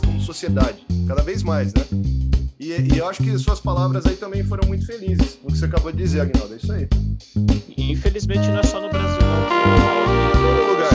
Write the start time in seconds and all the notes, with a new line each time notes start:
0.02 G1, kick, crash, tambourine
0.18 closed hi-hat
0.32 closed hi-hat, tambourine
0.48 G2, closed hi-hat
0.60 kick, snare, tambourine
0.90 F2, closed hi-hat, tambourine
1.06 closed hi-hat
1.18 kick, closed hi-hat, tambourine
1.35 G1
1.46 G2, closed hi-hat, tambourine
1.64 closed hi-hat
1.76 muted fingered electric bass stroke, kick, snare, tambourine
1.92 G2
2.04 C2, closed hi-hat, tambourine
2.21 closed hi-hat
2.32 kick, closed hi-hat, tambourine
2.48 closed hi-hat
2.62 closed hi-hat, tambourine
2.78 C3, closed hi-hat
2.90 kick, snare, tambourine
3.20 C3, closed hi-hat, tambourine
3.35 closed hi-hat
3.48 kick, closed hi-hat, tambourine
3.62 C2, closed hi-hat
3.76 C3, closed hi-hat, tambourine
3.93 closed hi-hat
4.05 kick, snare, tambourine
4.34 G1, closed hi-hat, tambourine
4.50 closed hi-hat
4.62 F1, kick, closed hi-hat, tambourine
4.77 closed hi-hat
4.91 closed hi-hat, tambourine
5.07 F2, closed hi-hat
5.19 kick, snare, tambourine
5.48 D#2, closed hi-hat, tambourine
5.65 closed hi-hat
5.77 kick, closed hi-hat, tambourine
5.93 F1
6.05 F2, closed hi-hat, tambourine
6.22 closed hi-hat
6.34 kick, snare, tambourine
6.51 closed hi-hat
6.62 F1, closed hi-hat, tambourine
6.79 closed hi-hat
6.91 G#1, kick, closed hi-hat, tambourine
7.20 closed hi-hat, tambourine
7.36 G#2, closed hi-hat
7.48 kick, snare, tambourine
7.78 C2, closed hi-hat, tambourine
7.94 closed hi-hat
8.06 kick, closed hi-hat, tambourine
8.21 G#1, closed hi-hat
8.34 G#2 D#4, closed hi-hat, tambourine
8.51 closed hi-hat
8.63 kick, snare, tambourine
8.80 closed hi-hat
8.91 F1 D4, open hi-hat, tambourine
9.08 closed hi-hat
9.20 G1 G3 A#3 D4 F4 G4 A#4 D5, kick, crash, tambourine
9.35 closed hi-hat
9.49 F4, closed hi-hat, tambourine
9.65 G2, closed hi-hat
9.77 kick, snare, tambourine
9.94 closed hi-hat
10.06 A#1 G4, closed hi-hat, tambourine
10.22 snare, closed hi-hat
10.34 C2 G4, kick, closed hi-hat, tambourine
10.49 closed hi-hat
10.62 closed hi-hat, tambourine
10.79 closed hi-hat